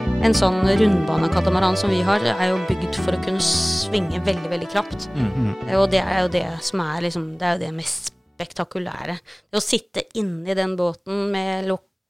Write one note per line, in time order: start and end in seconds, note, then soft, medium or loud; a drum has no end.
0.00 0.78 A3 medium
0.00 0.78 B3 medium
0.00 0.48 D4 medium
0.00 0.75 D4 medium
0.00 0.78 F#4 medium
0.00 0.22 A4 loud
0.00 0.79 B4 medium
0.00 0.48 D5 medium
0.06 0.18 B1 medium
0.06 muted clean electric guitar stroke medium
0.20 0.31 D2 loud
0.20 muted clean electric guitar stroke medium
0.34 0.45 B1 medium
0.34 0.47 F#4 medium
0.34 0.48 A4 medium
0.34 0.48 D5 medium
0.48 0.78 F#4 loud
0.48 muted clean electric guitar stroke soft
0.62 0.73 B1 loud
0.62 muted clean electric guitar stroke soft
0.75 0.98 E2 loud
0.75 2.93 G3 medium
0.75 2.94 D4 medium
0.75 2.94 E4 medium
0.75 4.06 E4 medium
0.75 0.91 G4 loud
0.75 1.33 G4 loud
0.75 2.94 G4 medium
0.75 0.90 A4 medium
0.75 2.95 A4 medium
0.75 0.89 D5 medium
0.75 4.06 E5 medium
0.90 muted clean electric guitar stroke soft
1.04 muted clean electric guitar stroke soft
1.18 1.29 E3 loud
1.18 1.30 G4 medium
1.18 1.30 A4 medium
1.18 1.30 E5 medium
1.32 1.54 E2 medium
1.32 1.47 G4 medium
1.32 1.46 A4 medium
1.32 1.88 D5 loud
1.32 1.45 D5 medium
1.46 muted clean electric guitar stroke soft
1.59 1.81 G2 medium
1.59 muted clean electric guitar stroke soft
1.73 1.85 G4 medium
1.73 1.85 A4 medium
1.73 1.85 E5 medium
1.87 2.09 G2 medium
1.87 2.72 B4 loud
2.01 muted clean electric guitar stroke soft
2.15 2.30 G4 medium
2.15 2.28 A4 medium
2.15 2.28 D5 loud
2.29 muted clean electric guitar stroke medium
2.43 muted clean electric guitar stroke soft
2.56 2.69 G4 medium
2.56 2.69 A4 medium
2.56 2.70 D5 medium
2.70 2.92 D2 medium
2.70 2.97 A4 loud
2.84 muted clean electric guitar stroke soft
2.97 3.20 E2 loud
2.97 4.88 G3 medium
2.97 4.88 D4 medium
2.97 4.88 E4 medium
2.97 3.82 F#4 loud
2.97 4.89 F#4 medium
2.97 3.13 G4 medium
2.97 3.11 A4 medium
2.97 4.89 A4 medium
2.97 3.10 D5 loud
3.25 muted clean electric guitar stroke soft
3.39 3.51 E3 loud
3.39 3.52 G4 medium
3.39 3.51 A4 medium
3.39 3.51 E5 medium
3.53 3.76 E2 loud
3.53 3.68 G4 medium
3.53 3.66 A4 medium
3.53 3.66 D5 loud
3.80 4.03 G2 medium
3.80 4.10 G4 medium
3.80 muted clean electric guitar stroke soft
3.95 4.07 G4 medium
3.95 4.07 A4 medium
3.95 4.07 E5 medium
4.08 4.31 E2 loud
4.08 5.18 D4 medium
4.08 4.63 F#4 medium
4.08 5.18 D5 medium
4.23 muted clean electric guitar stroke soft
4.36 4.51 G4 medium
4.36 4.50 A4 loud
4.36 4.49 D5 loud
4.51 muted clean electric guitar stroke soft
4.64 4.90 E4 loud
4.64 muted clean electric guitar stroke soft
4.78 4.91 G4 medium
4.78 4.91 A4 medium
4.78 4.92 D5 medium
4.91 5.14 A1 medium
4.91 5.20 G3 medium
4.91 5.19 D4 soft
4.91 5.20 E4 soft
4.91 5.20 F#4 medium
4.91 5.20 F#4 soft
4.91 5.20 A4 medium
4.91 muted clean electric guitar stroke soft
5.06 muted clean electric guitar stroke soft
5.19 5.42 B1 loud
5.19 7.37 A3 medium
5.19 7.38 B3 medium
5.19 7.38 D4 medium
5.19 5.35 F#4 medium
5.19 7.38 F#4 medium
5.19 9.60 F#4 medium
5.19 5.76 A4 loud
5.19 5.33 A4 loud
5.19 7.39 B4 medium
5.19 5.32 D5 loud
5.19 9.60 F#5 medium
5.34 muted clean electric guitar stroke soft
5.48 muted clean electric guitar stroke soft
5.61 5.73 B2 loud
5.61 5.73 F#4 medium
5.61 5.73 A4 medium
5.61 5.73 E5 medium
5.75 5.97 B1 loud
5.75 5.90 F#4 medium
5.75 5.89 A4 medium
5.75 6.31 D5 loud
5.75 5.88 D5 medium
5.89 muted clean electric guitar stroke soft
6.03 6.25 D2 medium
6.03 muted clean electric guitar stroke soft
6.16 6.29 F#4 medium
6.16 6.28 A4 medium
6.16 6.28 E5 medium
6.30 6.53 D2 loud
6.30 6.85 B4 loud
6.44 muted clean electric guitar stroke soft
6.59 6.74 F#4 medium
6.59 6.72 A4 medium
6.59 6.72 D5 loud
6.73 muted clean electric guitar stroke medium
6.86 7.26 B4 loud
6.86 muted clean electric guitar stroke medium
7.00 7.13 F#4 medium
7.00 7.13 A4 medium
7.00 7.13 D5 medium
7.15 7.42 A1 medium
7.28 muted clean electric guitar stroke soft
7.41 7.64 B1 loud
7.41 9.59 A3 medium
7.41 9.60 B3 medium
7.41 9.60 D4 medium
7.41 7.56 F#4 medium
7.41 9.60 F#4 medium
7.41 9.04 A4 medium
7.41 7.56 A4 medium
7.41 7.55 D5 medium
7.41 9.61 D5 medium
7.57 muted clean electric guitar stroke soft
7.70 muted clean electric guitar stroke soft
7.84 7.95 B2 medium
7.84 7.96 F#4 soft
7.84 7.96 A4 medium
7.84 7.95 E5 medium
7.98 8.19 B1 medium
7.98 8.12 F#4 medium
7.98 8.11 A4 medium
7.98 8.11 D5 medium
8.12 muted clean electric guitar stroke soft
8.26 8.47 D2 medium
8.26 muted clean electric guitar stroke soft
8.39 8.51 F#4 medium
8.39 8.51 A4 medium
8.39 8.51 E5 medium
8.53 8.64 B1 loud
8.67 muted clean electric guitar stroke soft
8.81 8.92 A1 medium
8.81 8.96 F#4 medium
8.81 8.94 A4 loud
8.81 8.93 D5 medium
8.95 9.06 B1 medium
8.95 muted clean electric guitar stroke soft
9.09 muted clean electric guitar stroke soft
9.22 9.34 F#1 medium
9.22 9.35 F#4 medium
9.22 9.35 A4 medium
9.22 9.36 D5 medium
9.36 9.47 G1 medium
9.49 9.61 A1 medium
9.49 muted clean electric guitar stroke medium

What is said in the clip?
en sånn rundbanekatamaran som vi har, er jo bygd for å kunne svinge veldig, veldig krapt. Mm. Eh, og det er jo det som er liksom, det er jo det mest spektakulære. Det å sitte inni den båten med lok,